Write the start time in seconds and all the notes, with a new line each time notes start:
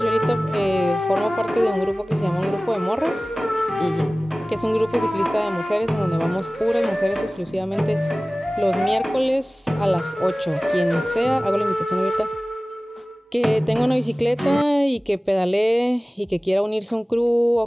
Already playing: A2 A4
0.22 A1, darbuka dum, frame drum
0.47 A4
0.54 G4, darbuka tek, frame drum
1.16 F4, darbuka tek, frame drum
1.48 G4, darbuka tek, frame drum
2.11 A1 F4, darbuka dum, frame drum
2.42 G4, darbuka tek, frame drum
2.59 F4
2.75 A4
2.99 C#5
3.05 A#4, darbuka tek, frame drum
3.36 A4, darbuka tek, frame drum
3.68 A2 G4
3.99 A1, darbuka dum, frame drum
4.31 F4, darbuka tek, frame drum
4.64 darbuka ka
4.94 E4, darbuka tek, frame drum
5.26 F4, darbuka tek, frame drum
5.57 darbuka ka
5.88 A1 A4, frame drum, darbuka dum
6.20 A#4, darbuka tek, frame drum
6.32 A#4
6.40 A4
6.55 C#5
6.84 D5, darbuka tek, frame drum
7.16 darbuka tek, frame drum
7.47 A2
7.72 E5
7.78 A1 D5, darbuka dum, frame drum
8.10 E5, darbuka tek, frame drum
8.29 D5
8.43 F5
8.73 G5, darbuka tek, frame drum
9.04 darbuka tek, frame drum
9.67 A1 A4, frame drum, darbuka dum
9.76 A#4
9.82 A4
9.98 A#4, darbuka tek
10.14 A4
10.29 C#5
10.57 E5
10.61 D5, darbuka tek, frame drum
10.91 A#4, darbuka tek, frame drum
11.22 A2 A4
13.44 D2, riq, frame drum, darbuka dum
13.76 riq, darbuka tek, frame drum
14.07 riq
14.38 F#2 F#4, riq, darbuka tek
14.50 A#4
14.54 A2 A4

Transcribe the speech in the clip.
Yo ahorita eh, formo parte de un grupo que se llama un grupo de morras. Ujú. que es un grupo ciclista de mujeres en donde vamos puras mujeres exclusivamente los miércoles a las 8. Quien sea, hago la invitación abierta. Que tenga una bicicleta y que pedalee y que quiera unirse a un crew o